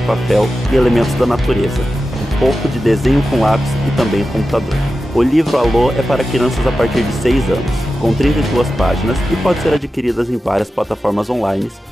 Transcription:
Already playing: B1 B2 C#3 G#3 D#4
0.28 open hi-hat
0.65 C#1 C#2, kick
1.02 snare, open hi-hat
1.21 C#1 C#2, snare
1.39 B1 B2, kick
1.76 kick, open hi-hat
1.94 C#1 C#2
2.12 C#1 C#2, snare
2.31 G#1 G#2, kick
2.50 snare, open hi-hat
2.67 C#1 C#2
2.86 C#1 C#2
3.04 C#1 C#2, kick
3.23 open hi-hat
3.97 F#1 F#2, snare, open hi-hat
4.15 C#1 C#2
4.34 C#1 C#2
4.70 C#1 C#2, kick, open hi-hat
4.89 C#1 C#2
5.46 snare, open hi-hat
5.63 B1 B2, kick
6.19 open hi-hat
6.56 C#1 C#2, kick
6.94 snare, open hi-hat
7.11 C#1 C#2, snare
7.30 B1 B2, kick
7.68 kick, open hi-hat
7.86 C#1 C#2
8.05 C#1 C#2
8.23 G#1 G#2, kick
8.42 snare, open hi-hat
8.59 C#1 C#2
8.79 F#1 F#2, kick
9.16 C#1 C#2, kick, open hi-hat
9.34 F#1 F#2
9.52 C#1 C#2

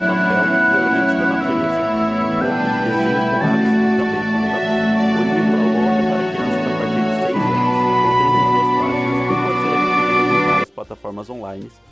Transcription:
Already playing: A1 F#3 B3 D4 E4 C#5 F#5
0.41 B3 C#4 E4 E5
1.40 E3 B3 E4 E5
1.90 A3
2.40 B1 G3 B3 D4 E4 B4 E5 G5
2.91 E4
3.41 A1 A3 F#4 D5 A5
4.42 F#3 A3 F#4 D5 E5
4.93 D5
5.41 A3 D4 F#4 C#5
6.37 A3 B3 D4 F#4
6.86 A3
7.35 B1 F#3 B3 D4 F#4 B4 B5
7.84 F#3
8.32 F#3 B3 D4 F#4 B4 D5
8.82 C#4 C#6
9.30 F#3 B3 D4 F#4 B4 D5 D6
9.79 F#3
10.29 D2 F#3 F#4 B4

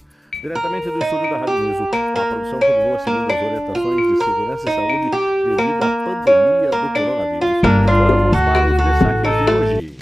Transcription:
0.33 claves
0.55 A#4
1.01 D#4
1.24 claves
1.47 G4
1.93 A#3, claves
2.16 A#3
2.61 C#4, claves
3.07 A#3
3.30 D4, claves
3.75 F4
3.98 claves
4.20 A#4
4.67 D#4
4.90 claves
5.12 G4
5.58 A#3, claves
5.81 A#3
6.27 C#4, claves
6.72 A#3
6.95 D4, claves
7.41 F4
7.63 G1 A#3 D4, high bongo, claves
7.87 D4 F4
8.09 high bongo
8.32 D2 F#4 A4, high bongo
8.55 F#4, high bongo, claves
8.79 F#4 A4
9.01 A1, high bongo, low bongo
9.24 D#4 A4, high bongo, claves
9.47 A3, high bongo

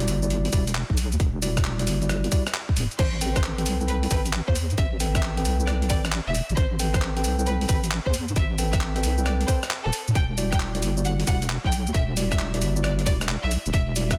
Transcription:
0.00 G3 E4 F#4 D5, closed hi-hat
0.08 G1, open hi-hat, shaker
0.23 G3 E4 F#4 D5, shaker
0.30 closed hi-hat, shaker
0.45 open hi-hat
0.53 E1 G3 E4 F#4 D5, kick, open hi-hat, shaker
0.67 closed hi-hat, shaker
0.75 clap, shaker
0.90 B1, kick
0.97 open hi-hat, shaker
1.12 E2, closed hi-hat, shaker
1.20 E1, kick, closed hi-hat, shaker
1.42 G3 E4 F#4 D5, open hi-hat, shaker
1.57 kick, cross-stick, closed hi-hat, shaker
1.65 clap, shaker
1.79 G3 E4 F#4 D5, closed hi-hat
1.87 G1, open hi-hat, shaker
2.02 G3 E4 F#4 D5, closed hi-hat, shaker
2.09 cross-stick, closed hi-hat, shaker
2.24 closed hi-hat
2.32 G3 E4 F#4 D5, kick, open hi-hat, shaker
2.47 cross-stick, closed hi-hat, shaker
2.54 clap, shaker
2.69 kick
2.77 D1, open hi-hat, shaker
2.91 closed hi-hat, shaker
2.99 A1 C5, kick, closed hi-hat, crash, shaker
3.21 C4 A4 B4 G5, open hi-hat, shaker
3.36 C5, kick, cross-stick, closed hi-hat, shaker
3.44 clap, shaker
3.58 C4 A4 B4 G5, closed hi-hat
3.66 C2, open hi-hat, shaker
3.81 C4 A4 B4 G5, shaker
3.88 B4, closed hi-hat, shaker
4.03 open hi-hat
4.11 A1 C4 A4 B4 G5, kick, open hi-hat, shaker
4.26 closed hi-hat, shaker
4.33 clap, shaker
4.48 E2 C5, kick
4.55 open hi-hat, shaker
4.70 A2, closed hi-hat, shaker
4.78 A1 E5, kick, closed hi-hat, shaker
5.00 C4 A4 B4 G5, open hi-hat, shaker
5.15 E5, kick, cross-stick, closed hi-hat, shaker
5.23 clap, shaker
5.37 C4 A4 B4 G5, closed hi-hat
5.45 C2, open hi-hat, shaker
5.60 C4 A4 B4 G5, shaker
5.67 D5, cross-stick, closed hi-hat, shaker
5.82 closed hi-hat
5.90 A1 C4 A4 B4 D5 G5, kick, open hi-hat, shaker
6.05 cross-stick, closed hi-hat, shaker
6.12 clap, shaker
6.27 E1 E5
6.35 open hi-hat, shaker
6.49 A1, closed hi-hat, shaker
6.57 A1 C5, kick, closed hi-hat, shaker
6.79 C4 A4 B4 G5, open hi-hat, shaker
6.94 C5, kick, cross-stick, closed hi-hat, shaker
7.02 clap, shaker
7.17 C4 A4 B4 G5, closed hi-hat
7.24 C2, open hi-hat, shaker
7.39 C4 A4 B4 G5, shaker
7.47 B4, closed hi-hat, shaker
7.61 open hi-hat
7.69 A1 C4 A4 B4 G5, kick, open hi-hat, shaker
7.84 closed hi-hat, shaker
7.91 clap, shaker
8.06 E2 C5, kick
8.14 open hi-hat, shaker
8.28 A2, closed hi-hat, shaker
8.36 A1 E5, kick, closed hi-hat, shaker
8.58 C4 A4 B4 G5, open hi-hat, shaker
8.73 E5, kick, cross-stick, closed hi-hat, shaker
8.81 clap, shaker
8.96 C4 A4 B4 G5, closed hi-hat
9.03 C2, open hi-hat, shaker
9.18 C4 A4 B4 G5, shaker
9.25 D5, cross-stick, closed hi-hat, shaker
9.41 closed hi-hat
9.48 C4 A4 B4 C5 G5, kick, open hi-hat, shaker
9.63 cross-stick, closed hi-hat, shaker
9.71 clap, shaker
9.85 E1 A4
9.93 open hi-hat, shaker
10.08 A2, closed hi-hat, shaker
10.15 E1 G5, kick, closed hi-hat, shaker
10.38 G3 E4 F#4 D5, open hi-hat, shaker
10.52 G5, kick, cross-stick, closed hi-hat, shaker
10.60 clap, shaker
10.75 G3 E4 F#4 D5, closed hi-hat
10.82 G1, open hi-hat, shaker
10.97 G3 E4 F#4 D5, shaker
11.05 F#5, closed hi-hat, shaker
11.20 open hi-hat
11.27 E1 G3 E4 F#4 D5 F#5, kick, open hi-hat, shaker
11.42 closed hi-hat, shaker
11.50 clap, shaker
11.64 B1 G5, kick
11.72 open hi-hat, shaker
11.87 E2, closed hi-hat, shaker
11.94 E1 E5, kick, closed hi-hat, shaker
12.17 G3 E4 F#4 D5, open hi-hat, shaker
12.32 E5, kick, cross-stick, closed hi-hat, shaker
12.39 clap, shaker
12.54 G3 E4 F#4 D5, closed hi-hat
12.62 G1, open hi-hat, shaker
12.76 G3 E4 F#4 D5, shaker
12.84 D5, cross-stick, closed hi-hat, shaker
12.99 closed hi-hat
13.06 E1 G3 E4 F#4 D5, kick, open hi-hat, shaker
13.21 cross-stick, closed hi-hat, shaker
13.29 clap, shaker
13.43 B1 E5
13.51 open hi-hat, shaker
13.66 E1, closed hi-hat, shaker
13.73 E1 E5, kick, closed hi-hat, shaker
13.96 G3 E4 F#4 D5, open hi-hat, shaker
14.11 E5, kick, cross-stick, closed hi-hat, shaker

